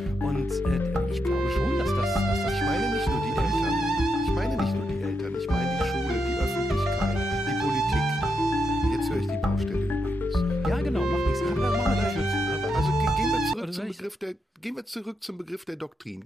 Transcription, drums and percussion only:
0, 0, Header, 1, 2, 480
1, 0, Start_track
1, 0, Tempo, 605449
1, 518, Time_signature, 4, 2, 24, 8
1, 10729, End_track
2, 0, Start_track
2, 0, Title_t, "Calabash"
2, 280, Note_on_c, 9, 38, 22
2, 360, Note_off_c, 9, 38, 0
2, 525, Note_on_c, 9, 36, 59
2, 605, Note_off_c, 9, 36, 0
2, 760, Note_on_c, 9, 38, 55
2, 840, Note_off_c, 9, 38, 0
2, 1236, Note_on_c, 9, 36, 58
2, 1315, Note_off_c, 9, 36, 0
2, 1714, Note_on_c, 9, 38, 55
2, 1793, Note_off_c, 9, 38, 0
2, 1838, Note_on_c, 9, 36, 47
2, 1917, Note_off_c, 9, 36, 0
2, 2197, Note_on_c, 9, 38, 20
2, 2276, Note_off_c, 9, 38, 0
2, 2435, Note_on_c, 9, 36, 60
2, 2435, Note_on_c, 9, 38, 19
2, 2515, Note_off_c, 9, 36, 0
2, 2515, Note_off_c, 9, 38, 0
2, 2680, Note_on_c, 9, 38, 60
2, 2759, Note_off_c, 9, 38, 0
2, 2807, Note_on_c, 9, 38, 20
2, 2887, Note_off_c, 9, 38, 0
2, 2923, Note_on_c, 9, 38, 20
2, 3002, Note_off_c, 9, 38, 0
2, 3166, Note_on_c, 9, 36, 60
2, 3245, Note_off_c, 9, 36, 0
2, 3294, Note_on_c, 9, 38, 19
2, 3374, Note_off_c, 9, 38, 0
2, 3531, Note_on_c, 9, 38, 20
2, 3610, Note_off_c, 9, 38, 0
2, 3643, Note_on_c, 9, 38, 62
2, 3722, Note_off_c, 9, 38, 0
2, 4009, Note_on_c, 9, 38, 19
2, 4088, Note_off_c, 9, 38, 0
2, 4364, Note_on_c, 9, 36, 68
2, 4443, Note_off_c, 9, 36, 0
2, 4606, Note_on_c, 9, 38, 63
2, 4686, Note_off_c, 9, 38, 0
2, 5085, Note_on_c, 9, 36, 60
2, 5165, Note_off_c, 9, 36, 0
2, 5563, Note_on_c, 9, 38, 59
2, 5642, Note_off_c, 9, 38, 0
2, 5691, Note_on_c, 9, 36, 46
2, 5771, Note_off_c, 9, 36, 0
2, 6053, Note_on_c, 9, 38, 22
2, 6132, Note_off_c, 9, 38, 0
2, 6286, Note_on_c, 9, 36, 57
2, 6365, Note_off_c, 9, 36, 0
2, 6525, Note_on_c, 9, 38, 57
2, 6605, Note_off_c, 9, 38, 0
2, 7006, Note_on_c, 9, 36, 64
2, 7086, Note_off_c, 9, 36, 0
2, 7484, Note_on_c, 9, 38, 60
2, 7563, Note_off_c, 9, 38, 0
2, 7610, Note_on_c, 9, 36, 46
2, 7689, Note_off_c, 9, 36, 0
2, 7964, Note_on_c, 9, 38, 21
2, 8044, Note_off_c, 9, 38, 0
2, 8202, Note_on_c, 9, 36, 58
2, 8281, Note_off_c, 9, 36, 0
2, 8442, Note_on_c, 9, 38, 58
2, 8521, Note_off_c, 9, 38, 0
2, 8924, Note_on_c, 9, 36, 60
2, 9004, Note_off_c, 9, 36, 0
2, 9403, Note_on_c, 9, 38, 57
2, 9482, Note_off_c, 9, 38, 0
2, 9527, Note_on_c, 9, 36, 44
2, 9606, Note_off_c, 9, 36, 0
2, 9886, Note_on_c, 9, 38, 20
2, 9965, Note_off_c, 9, 38, 0
2, 10131, Note_on_c, 9, 36, 58
2, 10210, Note_off_c, 9, 36, 0
2, 10365, Note_on_c, 9, 38, 60
2, 10444, Note_off_c, 9, 38, 0
2, 10729, End_track
0, 0, End_of_file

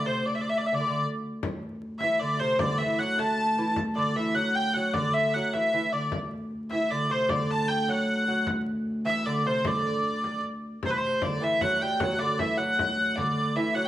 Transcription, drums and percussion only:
0, 0, Header, 1, 2, 480
1, 0, Start_track
1, 0, Tempo, 391901
1, 296, Time_signature, 6, 3, 24, 8
1, 16989, End_track
2, 0, Start_track
2, 0, Title_t, "Frame drum"
2, 1750, Note_on_c, 9, 64, 88
2, 1872, Note_off_c, 9, 64, 0
2, 1993, Note_on_c, 9, 64, 24
2, 2115, Note_off_c, 9, 64, 0
2, 2225, Note_on_c, 9, 64, 28
2, 2347, Note_off_c, 9, 64, 0
2, 2455, Note_on_c, 9, 64, 68
2, 2577, Note_off_c, 9, 64, 0
2, 2699, Note_on_c, 9, 64, 25
2, 2822, Note_off_c, 9, 64, 0
2, 2942, Note_on_c, 9, 64, 29
2, 3064, Note_off_c, 9, 64, 0
2, 3174, Note_on_c, 9, 64, 101
2, 3297, Note_off_c, 9, 64, 0
2, 3407, Note_on_c, 9, 64, 30
2, 3530, Note_off_c, 9, 64, 0
2, 3658, Note_on_c, 9, 64, 28
2, 3781, Note_off_c, 9, 64, 0
2, 3892, Note_on_c, 9, 64, 63
2, 4015, Note_off_c, 9, 64, 0
2, 4133, Note_on_c, 9, 64, 22
2, 4255, Note_off_c, 9, 64, 0
2, 4370, Note_on_c, 9, 64, 24
2, 4493, Note_off_c, 9, 64, 0
2, 4609, Note_on_c, 9, 64, 75
2, 4732, Note_off_c, 9, 64, 0
2, 4847, Note_on_c, 9, 64, 22
2, 4969, Note_off_c, 9, 64, 0
2, 5095, Note_on_c, 9, 64, 22
2, 5218, Note_off_c, 9, 64, 0
2, 5334, Note_on_c, 9, 64, 55
2, 5457, Note_off_c, 9, 64, 0
2, 5574, Note_on_c, 9, 64, 20
2, 5697, Note_off_c, 9, 64, 0
2, 5808, Note_on_c, 9, 64, 23
2, 5930, Note_off_c, 9, 64, 0
2, 6050, Note_on_c, 9, 64, 76
2, 6172, Note_off_c, 9, 64, 0
2, 6781, Note_on_c, 9, 64, 56
2, 6904, Note_off_c, 9, 64, 0
2, 7024, Note_on_c, 9, 64, 22
2, 7146, Note_off_c, 9, 64, 0
2, 7493, Note_on_c, 9, 64, 81
2, 7616, Note_off_c, 9, 64, 0
2, 7734, Note_on_c, 9, 64, 28
2, 7857, Note_off_c, 9, 64, 0
2, 7971, Note_on_c, 9, 64, 24
2, 8094, Note_off_c, 9, 64, 0
2, 8213, Note_on_c, 9, 64, 58
2, 8336, Note_off_c, 9, 64, 0
2, 8457, Note_on_c, 9, 64, 24
2, 8580, Note_off_c, 9, 64, 0
2, 8697, Note_on_c, 9, 64, 23
2, 8819, Note_off_c, 9, 64, 0
2, 8929, Note_on_c, 9, 64, 75
2, 9052, Note_off_c, 9, 64, 0
2, 9163, Note_on_c, 9, 64, 26
2, 9286, Note_off_c, 9, 64, 0
2, 9398, Note_on_c, 9, 64, 22
2, 9521, Note_off_c, 9, 64, 0
2, 9655, Note_on_c, 9, 64, 52
2, 9777, Note_off_c, 9, 64, 0
2, 10131, Note_on_c, 9, 64, 23
2, 10254, Note_off_c, 9, 64, 0
2, 10370, Note_on_c, 9, 64, 72
2, 10493, Note_off_c, 9, 64, 0
2, 10614, Note_on_c, 9, 64, 24
2, 10737, Note_off_c, 9, 64, 0
2, 10866, Note_on_c, 9, 64, 24
2, 10988, Note_off_c, 9, 64, 0
2, 11099, Note_on_c, 9, 64, 55
2, 11221, Note_off_c, 9, 64, 0
2, 11340, Note_on_c, 9, 64, 22
2, 11463, Note_off_c, 9, 64, 0
2, 11582, Note_on_c, 9, 64, 26
2, 11704, Note_off_c, 9, 64, 0
2, 11815, Note_on_c, 9, 64, 88
2, 11937, Note_off_c, 9, 64, 0
2, 12301, Note_on_c, 9, 64, 24
2, 12424, Note_off_c, 9, 64, 0
2, 12543, Note_on_c, 9, 64, 60
2, 12665, Note_off_c, 9, 64, 0
2, 12785, Note_on_c, 9, 64, 24
2, 12907, Note_off_c, 9, 64, 0
2, 13260, Note_on_c, 9, 64, 80
2, 13383, Note_off_c, 9, 64, 0
2, 13497, Note_on_c, 9, 64, 27
2, 13620, Note_off_c, 9, 64, 0
2, 13738, Note_on_c, 9, 64, 77
2, 13861, Note_off_c, 9, 64, 0
2, 14220, Note_on_c, 9, 64, 79
2, 14343, Note_off_c, 9, 64, 0
2, 14466, Note_on_c, 9, 64, 29
2, 14589, Note_off_c, 9, 64, 0
2, 14697, Note_on_c, 9, 64, 96
2, 14819, Note_off_c, 9, 64, 0
2, 14938, Note_on_c, 9, 64, 28
2, 15060, Note_off_c, 9, 64, 0
2, 15174, Note_on_c, 9, 64, 78
2, 15297, Note_off_c, 9, 64, 0
2, 15665, Note_on_c, 9, 64, 80
2, 15788, Note_off_c, 9, 64, 0
2, 15905, Note_on_c, 9, 64, 23
2, 16027, Note_off_c, 9, 64, 0
2, 16138, Note_on_c, 9, 64, 71
2, 16261, Note_off_c, 9, 64, 0
2, 16989, End_track
0, 0, End_of_file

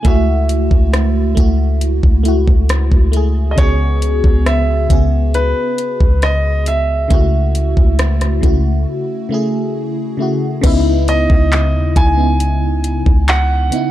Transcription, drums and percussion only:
0, 0, Header, 1, 2, 480
1, 0, Start_track
1, 0, Key_signature, 4, "minor"
1, 0, Tempo, 882353
1, 27, Time_signature, 4, 2, 24, 8
1, 7564, End_track
2, 0, Start_track
2, 0, Title_t, "Drums"
2, 26, Note_on_c, 9, 42, 69
2, 27, Note_on_c, 9, 36, 109
2, 80, Note_off_c, 9, 42, 0
2, 81, Note_off_c, 9, 36, 0
2, 268, Note_on_c, 9, 42, 66
2, 322, Note_off_c, 9, 42, 0
2, 387, Note_on_c, 9, 36, 91
2, 441, Note_off_c, 9, 36, 0
2, 509, Note_on_c, 9, 37, 111
2, 509, Note_on_c, 9, 42, 66
2, 563, Note_off_c, 9, 37, 0
2, 563, Note_off_c, 9, 42, 0
2, 746, Note_on_c, 9, 36, 85
2, 746, Note_on_c, 9, 42, 65
2, 801, Note_off_c, 9, 36, 0
2, 801, Note_off_c, 9, 42, 0
2, 986, Note_on_c, 9, 42, 74
2, 1041, Note_off_c, 9, 42, 0
2, 1106, Note_on_c, 9, 36, 88
2, 1161, Note_off_c, 9, 36, 0
2, 1225, Note_on_c, 9, 42, 55
2, 1279, Note_off_c, 9, 42, 0
2, 1347, Note_on_c, 9, 36, 87
2, 1401, Note_off_c, 9, 36, 0
2, 1465, Note_on_c, 9, 42, 68
2, 1469, Note_on_c, 9, 37, 115
2, 1520, Note_off_c, 9, 42, 0
2, 1523, Note_off_c, 9, 37, 0
2, 1586, Note_on_c, 9, 36, 89
2, 1641, Note_off_c, 9, 36, 0
2, 1704, Note_on_c, 9, 42, 71
2, 1759, Note_off_c, 9, 42, 0
2, 1946, Note_on_c, 9, 36, 113
2, 1946, Note_on_c, 9, 42, 70
2, 2000, Note_off_c, 9, 42, 0
2, 2001, Note_off_c, 9, 36, 0
2, 2187, Note_on_c, 9, 42, 66
2, 2242, Note_off_c, 9, 42, 0
2, 2306, Note_on_c, 9, 36, 94
2, 2361, Note_off_c, 9, 36, 0
2, 2428, Note_on_c, 9, 37, 116
2, 2429, Note_on_c, 9, 42, 67
2, 2483, Note_off_c, 9, 37, 0
2, 2483, Note_off_c, 9, 42, 0
2, 2666, Note_on_c, 9, 36, 86
2, 2666, Note_on_c, 9, 42, 68
2, 2721, Note_off_c, 9, 36, 0
2, 2721, Note_off_c, 9, 42, 0
2, 2907, Note_on_c, 9, 42, 74
2, 2961, Note_off_c, 9, 42, 0
2, 3146, Note_on_c, 9, 42, 57
2, 3200, Note_off_c, 9, 42, 0
2, 3267, Note_on_c, 9, 36, 88
2, 3321, Note_off_c, 9, 36, 0
2, 3385, Note_on_c, 9, 42, 70
2, 3388, Note_on_c, 9, 37, 112
2, 3439, Note_off_c, 9, 42, 0
2, 3443, Note_off_c, 9, 37, 0
2, 3625, Note_on_c, 9, 42, 72
2, 3679, Note_off_c, 9, 42, 0
2, 3865, Note_on_c, 9, 42, 68
2, 3866, Note_on_c, 9, 36, 113
2, 3919, Note_off_c, 9, 42, 0
2, 3921, Note_off_c, 9, 36, 0
2, 4107, Note_on_c, 9, 42, 65
2, 4161, Note_off_c, 9, 42, 0
2, 4227, Note_on_c, 9, 36, 93
2, 4281, Note_off_c, 9, 36, 0
2, 4345, Note_on_c, 9, 42, 57
2, 4348, Note_on_c, 9, 37, 114
2, 4400, Note_off_c, 9, 42, 0
2, 4403, Note_off_c, 9, 37, 0
2, 4467, Note_on_c, 9, 42, 56
2, 4469, Note_on_c, 9, 37, 66
2, 4521, Note_off_c, 9, 42, 0
2, 4524, Note_off_c, 9, 37, 0
2, 4587, Note_on_c, 9, 36, 85
2, 4587, Note_on_c, 9, 42, 68
2, 4641, Note_off_c, 9, 36, 0
2, 4641, Note_off_c, 9, 42, 0
2, 5786, Note_on_c, 9, 42, 70
2, 5786, Note_on_c, 9, 49, 98
2, 5787, Note_on_c, 9, 36, 111
2, 5840, Note_off_c, 9, 42, 0
2, 5841, Note_off_c, 9, 36, 0
2, 5841, Note_off_c, 9, 49, 0
2, 6028, Note_on_c, 9, 42, 73
2, 6082, Note_off_c, 9, 42, 0
2, 6146, Note_on_c, 9, 36, 97
2, 6201, Note_off_c, 9, 36, 0
2, 6270, Note_on_c, 9, 39, 109
2, 6270, Note_on_c, 9, 42, 68
2, 6324, Note_off_c, 9, 39, 0
2, 6324, Note_off_c, 9, 42, 0
2, 6507, Note_on_c, 9, 36, 96
2, 6507, Note_on_c, 9, 42, 66
2, 6561, Note_off_c, 9, 36, 0
2, 6561, Note_off_c, 9, 42, 0
2, 6747, Note_on_c, 9, 42, 72
2, 6801, Note_off_c, 9, 42, 0
2, 6985, Note_on_c, 9, 42, 56
2, 7040, Note_off_c, 9, 42, 0
2, 7106, Note_on_c, 9, 36, 95
2, 7161, Note_off_c, 9, 36, 0
2, 7224, Note_on_c, 9, 42, 73
2, 7228, Note_on_c, 9, 39, 115
2, 7279, Note_off_c, 9, 42, 0
2, 7282, Note_off_c, 9, 39, 0
2, 7464, Note_on_c, 9, 42, 70
2, 7519, Note_off_c, 9, 42, 0
2, 7564, End_track
0, 0, End_of_file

